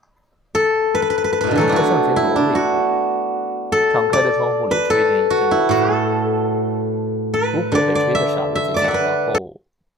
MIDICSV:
0, 0, Header, 1, 2, 480
1, 0, Start_track
1, 0, Tempo, 802139
1, 787, Time_signature, 2, 2, 24, 8
1, 1761, Tempo, 786370
1, 3681, Tempo, 814111
1, 5622, End_track
2, 0, Start_track
2, 0, Title_t, "Guzheng"
2, 0, Program_c, 0, 107
2, 328, Note_on_c, 0, 69, 73
2, 566, Note_on_c, 0, 71, 66
2, 609, Note_off_c, 0, 71, 0
2, 612, Note_on_c, 0, 71, 46
2, 655, Note_off_c, 0, 71, 0
2, 658, Note_on_c, 0, 71, 54
2, 702, Note_off_c, 0, 71, 0
2, 704, Note_on_c, 0, 71, 42
2, 741, Note_off_c, 0, 71, 0
2, 744, Note_on_c, 0, 71, 47
2, 791, Note_off_c, 0, 71, 0
2, 793, Note_on_c, 0, 71, 44
2, 839, Note_off_c, 0, 71, 0
2, 842, Note_on_c, 0, 71, 58
2, 859, Note_on_c, 0, 45, 24
2, 879, Note_on_c, 0, 47, 26
2, 903, Note_on_c, 0, 50, 30
2, 930, Note_on_c, 0, 52, 33
2, 940, Note_off_c, 0, 69, 0
2, 942, Note_on_c, 0, 69, 59
2, 952, Note_on_c, 0, 54, 35
2, 964, Note_on_c, 0, 57, 35
2, 1000, Note_off_c, 0, 47, 0
2, 1004, Note_on_c, 0, 59, 38
2, 1013, Note_on_c, 0, 62, 42
2, 1030, Note_on_c, 0, 64, 46
2, 1040, Note_off_c, 0, 45, 0
2, 1049, Note_off_c, 0, 52, 0
2, 1054, Note_on_c, 0, 66, 65
2, 1066, Note_off_c, 0, 50, 0
2, 1066, Note_off_c, 0, 54, 0
2, 1292, Note_off_c, 0, 64, 0
2, 1295, Note_on_c, 0, 64, 60
2, 1409, Note_off_c, 0, 62, 0
2, 1411, Note_on_c, 0, 62, 53
2, 1524, Note_off_c, 0, 66, 0
2, 1526, Note_on_c, 0, 66, 59
2, 2072, Note_off_c, 0, 71, 0
2, 2234, Note_off_c, 0, 69, 0
2, 2237, Note_on_c, 0, 69, 71
2, 2486, Note_on_c, 0, 74, 79
2, 2840, Note_on_c, 0, 71, 79
2, 2878, Note_off_c, 0, 64, 0
2, 2882, Note_off_c, 0, 59, 0
2, 2954, Note_off_c, 0, 69, 0
2, 2956, Note_on_c, 0, 69, 78
2, 2980, Note_off_c, 0, 57, 0
2, 3006, Note_off_c, 0, 66, 0
2, 3114, Note_off_c, 0, 62, 0
2, 3202, Note_on_c, 0, 66, 69
2, 3329, Note_on_c, 0, 64, 58
2, 3437, Note_on_c, 0, 45, 45
2, 3447, Note_off_c, 0, 69, 0
2, 3449, Note_off_c, 0, 66, 0
2, 3449, Note_on_c, 0, 66, 62
2, 3596, Note_off_c, 0, 66, 0
2, 3596, Note_on_c, 0, 69, 62
2, 3614, Note_off_c, 0, 74, 0
2, 4075, Note_off_c, 0, 71, 0
2, 4417, Note_on_c, 0, 71, 53
2, 4642, Note_on_c, 0, 50, 42
2, 4644, Note_off_c, 0, 45, 0
2, 4661, Note_on_c, 0, 74, 65
2, 4752, Note_off_c, 0, 69, 0
2, 4778, Note_off_c, 0, 74, 0
2, 4781, Note_on_c, 0, 74, 68
2, 4880, Note_off_c, 0, 64, 0
2, 4895, Note_on_c, 0, 76, 76
2, 5133, Note_off_c, 0, 76, 0
2, 5135, Note_on_c, 0, 76, 69
2, 5246, Note_on_c, 0, 86, 31
2, 5257, Note_off_c, 0, 74, 0
2, 5259, Note_on_c, 0, 74, 68
2, 5273, Note_on_c, 0, 83, 31
2, 5290, Note_on_c, 0, 81, 36
2, 5304, Note_on_c, 0, 78, 38
2, 5325, Note_off_c, 0, 76, 0
2, 5327, Note_on_c, 0, 76, 39
2, 5340, Note_off_c, 0, 74, 0
2, 5343, Note_on_c, 0, 74, 38
2, 5361, Note_off_c, 0, 71, 0
2, 5363, Note_on_c, 0, 71, 60
2, 5601, Note_on_c, 0, 69, 76
2, 5622, Note_off_c, 0, 50, 0
2, 5622, Note_off_c, 0, 69, 0
2, 5622, Note_off_c, 0, 71, 0
2, 5622, Note_off_c, 0, 74, 0
2, 5622, Note_off_c, 0, 76, 0
2, 5622, Note_off_c, 0, 78, 0
2, 5622, Note_off_c, 0, 81, 0
2, 5622, Note_off_c, 0, 83, 0
2, 5622, Note_off_c, 0, 86, 0
2, 5622, End_track
0, 0, End_of_file